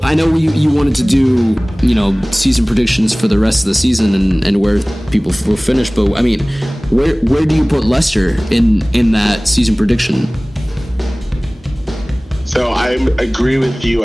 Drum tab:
CC |----------------|x---------------|----------------|----------------|
HH |x-x-xxx-x-xx----|--x-xxx-x-xxx-x-|x-x-xxx-x-xxx-x-|x-x-xxx-x-xxx-x-|
SD |-o--o------oo---|-oo-o------oo---|-o--o------oo---|-oo-o-------o---|
T2 |--------------o-|----------------|----------------|----------------|
FT |---------------o|----------------|----------------|----------------|
BD |o-o----oo-o-----|o-o----o--o---o-|o-o----oo-o---o-|o-o----o--o---o-|

CC |----------------|----------------|----------------|----------------|
HH |x-x-x-x-x-x-x-x-|x-x-xxx-x-xxx-x-|x-x-x-x-x-xxx-x-|x-x-x-x-x-xxx-x-|
SD |--o-o------oo---|--o-o------oo---|-oo-o-------o---|--o-o-------o---|
T2 |----------------|----------------|----------------|----------------|
FT |----------------|----------------|----------------|----------------|
BD |o-o----oo-o---o-|o-o----o--o---o-|o-o----oo-o---o-|o-o----o--o---o-|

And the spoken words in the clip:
I know you you wanted to do you know season predictions for the rest of the season and and where people will finish, but I mean, where where do you put Leicester in in that season prediction? So I agree with you.